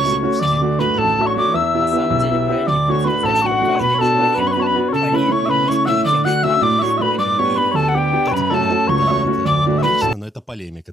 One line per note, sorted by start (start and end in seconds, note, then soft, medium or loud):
0.00 0.22 C#2 medium
0.00 0.39 C#5 medium
0.00 0.16 C#6 loud
0.05 0.21 A3 soft
0.05 0.21 C#4 soft
0.05 0.22 F#4 soft
0.23 0.37 A3 soft
0.23 0.37 C#4 medium
0.23 0.37 F#4 medium
0.39 0.78 D2 medium
0.39 0.79 D5 medium
0.39 0.61 D6 medium
0.62 0.77 A3 soft
0.62 0.78 D4 soft
0.62 0.78 F#4 medium
0.79 1.10 A3 soft
0.79 1.10 D4 soft
0.79 1.10 F#4 medium
0.79 0.98 B4 medium
0.79 1.00 B5 medium
0.98 1.35 A1 medium
0.98 1.21 A4 medium
0.98 1.28 A5 medium
1.19 1.35 A3 soft
1.19 1.35 D4 soft
1.19 1.36 F#4 medium
1.19 1.26 E5 medium
1.26 1.54 C#5 medium
1.26 1.36 C#6 medium
1.36 1.51 A3 soft
1.36 1.51 D4 soft
1.36 1.51 F#4 medium
1.36 1.57 D6 medium
1.54 1.91 E2 medium
1.54 2.67 E5 medium
1.54 2.50 E6 medium
1.74 1.90 B3 medium
1.74 1.91 E4 soft
1.74 1.91 G4 medium
1.92 2.23 B3 soft
1.92 2.23 E4 soft
1.92 2.23 G4 soft
2.10 2.48 B1 medium
2.31 2.47 B3 soft
2.31 2.47 E4 soft
2.31 2.48 G4 medium
2.49 2.63 B3 medium
2.49 2.63 E4 soft
2.49 2.64 G4 medium
2.67 3.04 D2 medium
2.67 2.89 D5 medium
2.67 2.93 D6 medium
2.88 3.04 A3 medium
2.88 3.04 D4 soft
2.88 3.04 F#4 medium
2.88 3.05 C#5 medium
2.88 3.09 C#6 medium
3.05 3.36 A3 soft
3.05 3.36 D4 soft
3.05 3.36 F#4 medium
3.05 3.23 B4 medium
3.05 3.27 B5 medium
3.23 3.61 A1 medium
3.23 3.42 A4 medium
3.23 3.48 A5 medium
3.42 3.60 A3 soft
3.42 3.60 D4 soft
3.42 3.76 F#4 medium
3.42 3.61 F#4 soft
3.46 3.81 F#5 medium
3.62 3.76 A3 medium
3.62 3.76 D4 soft
3.62 3.76 F#4 medium
3.76 3.95 B4 medium
3.76 3.80 C#5 medium
3.80 4.17 B2 medium
3.80 4.03 B5 medium
3.95 3.99 C#5 medium
3.99 4.17 B3 medium
3.99 4.17 D4 soft
3.99 4.18 F#4 medium
3.99 4.35 A4 medium
3.99 4.40 A5 medium
4.18 4.49 B3 soft
4.18 4.49 D4 soft
4.18 4.50 F#4 medium
4.35 4.74 F#2 medium
4.35 4.48 B4 medium
4.35 4.48 B5 medium
4.47 4.51 C#5 medium
4.47 4.54 C#6 medium
4.51 4.60 B4 medium
4.51 4.63 B5 medium
4.56 4.73 B3 soft
4.56 4.73 D4 soft
4.56 4.73 F#4 soft
4.56 4.64 C#5 medium
4.62 4.89 B4 medium
4.62 4.68 A5 medium
4.67 4.80 B5 medium
4.74 4.89 B3 medium
4.74 4.89 D4 medium
4.74 4.89 F#4 medium
4.89 5.30 C#3 medium
4.89 4.93 C#5 medium
4.93 5.16 A4 medium
4.93 5.15 A5 medium
5.12 5.28 A3 soft
5.12 5.28 C#4 medium
5.12 5.29 E4 medium
5.12 5.32 B4 medium
5.12 5.33 B5 medium
5.29 5.61 A3 medium
5.29 5.61 C#4 soft
5.29 5.61 E4 medium
5.29 5.46 C#5 medium
5.29 5.52 C#6 medium
5.46 5.86 C#3 medium
5.46 5.70 B4 medium
5.46 5.49 E5 medium
5.51 5.70 B5 medium
5.68 5.85 A3 soft
5.68 5.86 C#4 soft
5.68 5.86 E4 medium
5.68 5.86 C#5 medium
5.68 5.86 C#6 medium
5.86 6.02 A3 medium
5.86 6.02 C#4 medium
5.86 6.02 E4 medium
5.86 6.06 E5 medium
5.86 5.89 F#5 medium
5.86 6.04 E6 medium
6.05 6.43 D3 medium
6.05 6.25 D5 medium
6.05 6.24 D6 medium
6.24 6.42 A3 soft
6.24 6.43 D4 medium
6.24 6.43 F#4 medium
6.24 6.43 F#5 medium
6.24 6.45 F#6 medium
6.43 6.74 A3 soft
6.43 6.75 D4 soft
6.43 6.75 F#4 medium
6.43 6.62 E5 medium
6.43 6.65 E6 loud
6.61 6.99 A2 medium
6.61 6.79 D5 medium
6.61 6.83 D6 loud
6.79 6.98 A3 soft
6.79 6.98 D4 soft
6.79 6.99 F#4 medium
6.79 6.98 C#5 medium
6.79 6.83 E5 medium
6.79 7.03 C#6 medium
6.98 7.14 A3 soft
6.98 7.15 D4 soft
6.98 7.15 F#4 medium
6.98 7.19 B4 medium
6.98 7.02 E5 medium
7.02 7.18 B5 medium
7.18 7.56 G2 medium
7.18 7.38 D5 medium
7.18 7.41 D6 medium
7.38 7.55 B3 medium
7.38 7.55 D4 soft
7.38 7.56 G4 medium
7.38 7.56 C#5 medium
7.38 7.59 C#6 medium
7.56 7.88 B3 soft
7.56 7.88 D4 soft
7.56 7.88 G4 medium
7.56 7.72 B4 medium
7.56 7.77 B5 medium
7.72 8.12 D2 medium
7.72 7.95 A4 medium
7.72 7.75 C#5 medium
7.76 7.90 A5 medium
7.88 7.99 F#5 medium
7.94 8.11 B3 soft
7.94 8.12 D4 soft
7.94 8.28 G4 medium
7.94 8.12 G4 soft
7.98 8.35 G5 medium
8.13 8.28 B3 medium
8.13 8.28 D4 medium
8.13 8.28 G4 medium
8.28 8.69 F#2 medium
8.28 8.32 C#5 medium
8.32 8.50 B4 medium
8.32 8.56 B5 medium
8.50 8.69 A3 medium
8.50 8.69 C#4 soft
8.50 8.69 F#4 medium
8.50 8.88 A4 medium
8.50 8.91 A5 medium
8.70 9.01 A3 medium
8.70 9.01 C#4 soft
8.70 9.01 F#4 medium
8.88 9.26 C#2 medium
8.88 9.08 C#5 medium
8.88 9.22 C#6 medium
9.08 9.25 A3 soft
9.08 9.26 C#4 soft
9.08 9.26 F#4 medium
9.08 9.45 C#5 medium
9.08 9.11 E5 medium
9.26 9.41 A3 medium
9.26 9.41 C#4 soft
9.26 9.41 F#4 medium
9.45 9.82 D2 medium
9.45 9.78 D5 medium
9.45 9.64 D6 medium
9.66 9.83 A3 medium
9.66 9.83 D4 soft
9.66 9.84 F#4 medium
9.78 9.82 E5 medium
9.82 10.13 A3 medium
9.82 10.13 D4 soft
9.82 10.13 F#4 medium
9.82 10.02 B4 medium
9.82 10.03 B5 medium
10.01 10.13 A1 medium
10.01 10.13 A4 medium
10.01 10.13 A5 medium